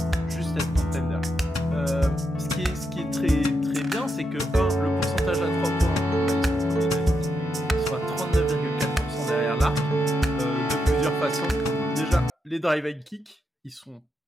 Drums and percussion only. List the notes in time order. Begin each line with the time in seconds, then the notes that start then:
0.13 finger snap, kick, shaker
0.30 shaker
0.59 mid tom, shaker
0.75 kick, shaker
0.92 shaker
1.23 finger snap, shaker
1.39 finger snap, kick, shaker
1.55 mid tom, shaker
1.87 shaker
2.02 kick, shaker
2.18 shaker
2.50 mid tom, shaker
2.65 finger snap, kick, shaker
2.81 shaker
3.13 shaker
3.29 kick, shaker
3.44 mid tom, shaker
3.75 finger snap, shaker
3.79 finger snap
3.81 finger snap
3.84 finger snap
3.87 finger snap
3.90 finger snap, shaker
3.92 finger snap
4.08 shaker
4.40 mid tom, shaker
4.55 kick, shaker
4.70 shaker
5.02 mid tom, shaker
5.18 finger snap, kick, shaker
5.34 shaker
5.65 shaker
5.80 kick, shaker
5.96 mid tom, shaker
6.28 finger snap, shaker
6.44 finger snap, kick, shaker
6.60 shaker
6.70 shaker
6.81 shaker
6.91 mid tom, shaker
7.07 kick, shaker
7.23 shaker
7.54 shaker
7.70 finger snap, kick
7.85 mid tom, shaker
8.18 shaker
8.34 kick, shaker
8.49 shaker
8.80 finger snap, mid tom, shaker
8.97 finger snap, kick, shaker
9.13 shaker
9.16 shaker
9.19 shaker
9.21 shaker
9.24 shaker
9.27 shaker
9.60 kick, shaker
9.76 mid tom, shaker
10.07 shaker
10.22 finger snap, kick, shaker
10.39 shaker
10.70 mid tom, shaker
10.86 kick, shaker
11.03 shaker
11.33 finger snap, shaker
11.39 finger snap
11.44 finger snap
11.49 finger snap, kick, shaker
11.60 finger snap
11.65 mid tom, shaker
11.96 shaker
12.11 kick, shaker